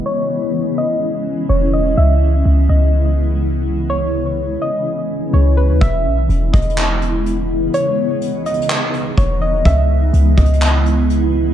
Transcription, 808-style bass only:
\new Staff \with { instrumentName = "808-style bass" } { \clef bass \time 4/4 \key e \major \tempo 4 = 125 r2. e,,4 | cis,4 cis,8 cis,2~ cis,8~ | cis,4. r4. cis,8. dis,16 | e,,8 b,,8 e,,8 e,,2~ e,,8 |
r2. e,,4 | cis,4 cis,8 cis,2~ cis,8 | }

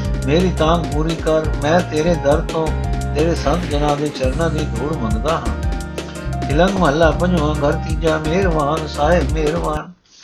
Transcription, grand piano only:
\new Staff \with { instrumentName = "Grand piano" } { \time 4/4 \key c \minor \tempo 4 = 172 <aes c' d' d''>4. <aes c' d' c''>4 <aes c' d' bes'>4 <aes c' d' bes'>8 | <aes c' d' bes'>4. <aes c' d' bes'>2 <aes c' d' bes'>8 | <aes c' d' d''>4. <aes c' d' c''>4 r16 <aes c' d' aes'>4~ <aes c' d' aes'>16 | <f c' ees' bes'>4. <f d' ees' bes'>2 <f d' ees' bes'>8 |
<f d' ees' d''>4. <f d' ees' c''>4 <f d' ees' bes'>4 <f d' ees' bes'>8 | <f d' ees' bes'>4. <f d' ees' bes'>2 <f d' ees' bes'>8 | <f d' ees' d''>4. <f d' ees' c''>4 r16 <f d' ees' g'>8. r8 | }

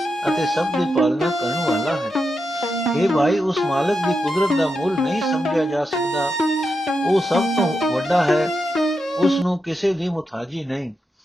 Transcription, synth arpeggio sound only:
\new Staff \with { instrumentName = "Synth arpeggio sound" } { \time 5/8 \key des \lydian \tempo 4 = 127 f'8 ees'4 c'8 ees'8 | f'4 ees'4 des'8~ | des'8 bes8 bes8 ees'4 | f'4 ees'4 des'8~ |
des'8 c'8 c'8 ees'4 | f'4 ees'4 des'8~ | des'8 bes8 bes8 ees'4 | f'4 ees'4 des'8 | }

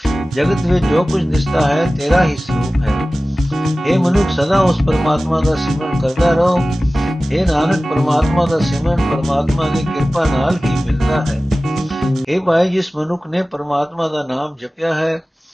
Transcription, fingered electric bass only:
\new Staff \with { instrumentName = "Fingered electric bass" } { \clef bass \time 4/4 \key ees \dorian \tempo 4 = 118 ees,8 r16 bes,,8. aes,16 r16 ees,8. des,8 r16 bes,,16 r16 | des,8 r16 bes,,8. des,16 r16 des,8 r16 ees8 r16 c8 | ees,8 r16 bes,,8. aes,16 r16 ees,8. des,8 r16 bes,,16 r16 | des,8 r16 bes,,8. des,16 r16 des,8 r16 ees8 r16 c8 |
ees,8 r16 bes,,8. aes,16 r16 ees,8. des,8 r16 bes,,16 r16 | des,8 r16 bes,,8. des,16 r16 des,8 r16 ees8 r16 c8 | }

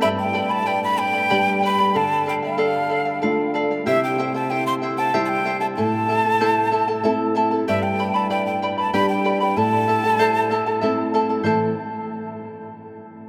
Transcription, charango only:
\new Staff \with { instrumentName = "Charango" } { \time 3/4 \key a \minor \tempo 4 = 95 <g' b' d'' g'' b''>8 <b' d'' g'' b''>16 <b' d'' b''>16 <b' d'' g'' b''>8 <b' d'' g'' b''>16 <b' d'' b''>16 <g' b' d'' g'' b''>8 <b' d'' g'' b''>16 <b' d'' b''>16 | <a' d'' f''>8 <a' d'' f''>16 <d'' f''>16 <a' d'' f''>8 <a' d'' f''>16 <d'' f''>16 <a' d'' f''>8 <a' d'' f''>16 <d'' f''>16 | <e' g' c'' e'' g''>8 <e' c'' e'' g''>16 <e' c'' g''>16 <e' c'' e'' g''>8 <e' c'' e'' g''>16 <e' c'' g''>16 <e' g' c'' e'' g''>8 <e' c'' e'' g''>16 <e' c'' g''>16 | <e' a' e'' a''>8 <e' a' e'' a''>16 <e' a' a''>16 <e' a' c'' e'' a''>8 <e' a' e'' a''>16 <e' a' a''>16 <e' a' e'' a''>8 <e' a' e'' a''>16 <e' a' a''>16 |
<g' b' d'' g'' b''>8 <b' d'' g'' b''>16 <b' d'' b''>16 <b' d'' g'' b''>8 <b' d'' g'' b''>16 <b' d'' b''>16 <g' b' d'' g'' b''>8 <b' d'' g'' b''>16 <b' d'' b''>16 | <e' a' e'' a''>8 <e' a' e'' a''>16 <e' a' a''>16 <e' a' c'' e'' a''>8 <e' a' e'' a''>16 <e' a' a''>16 <e' a' e'' a''>8 <e' a' e'' a''>16 <e' a' a''>16 | <e' a' c'' e'' a''>8 r2 r8 | }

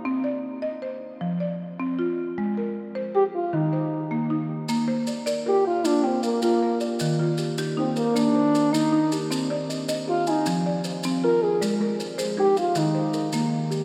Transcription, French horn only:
\new Staff \with { instrumentName = "French horn" } { \time 12/8 \key bes \mixolydian \tempo 4. = 104 r1. | r2 g'8 f'8 ees'2 r4 | r2 g'8 f'8 d'8 c'8 bes8 bes4~ bes32 r16. | r2 c'16. c'32 bes8 d'4. ees'4~ ees'32 r16. |
r2 f'8 ees'8 r2 bes'8 aes'8 | r2 g'8 f'8 ees'2 r4 | }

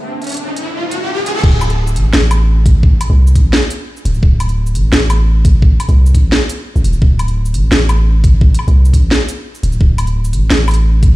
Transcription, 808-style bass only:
\new Staff \with { instrumentName = "808-style bass" } { \clef bass \time 4/4 \key c \mixolydian \tempo 4 = 172 r1 | d,,4. a,,8 a,,2~ | a,,8 r16 c,8. a,,8 r4. d,,8 | d,,4. a,,8 a,,2~ |
a,,8 r16 c,8. a,,8 r4 r16 a,,16 d,,8 | d,,4. a,,8 a,,2~ | a,,8 r16 c,8. a,,8 r4. d,,8 | d,,4. a,,8 a,,2 | }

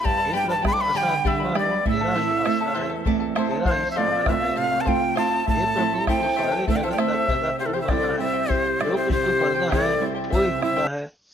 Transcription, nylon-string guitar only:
\new Staff \with { instrumentName = "Nylon-string guitar" } { \time 6/8 \key c \major \tempo 4. = 66 << { r2. | r2 d''8 c''8 | r2. | r2 a'16 c''16 e''8 |
r2. | r2. | } \\ { g,8 <g b d'>8 <g b d'>8 d8 <g b d'>8 <g b d'>8 | a,8 <a c' e'>8 <a c' e'>8 e,8 <a c' e'>8 <a c' e'>8 | f,8 <a c' f'>8 <a c' f'>8 c8 <a c' f'>8 <a c' f'>8 | a,8 <a c' e'>8 <a c' e'>8 e,8 <a c' e'>8 <a c' e'>8 |
c4 <g c' e'>8 <g c' e'>4 <g c' e'>8 | c4 <g c' e'>8 <g c' e'>4 <g c' e'>8 | } >> }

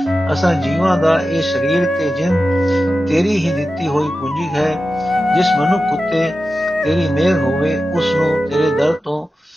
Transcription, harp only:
\new Staff \with { instrumentName = "Harp" } { \time 4/4 \key e \major \tempo 4 = 54 <fis, gis fis'>8 gis8 fis'8 e'8 fis,8 gis8 fis'8 e'8 | b,,8 a8 gis'8 dis'8 fis,8 a8 gis'8 dis'8 | }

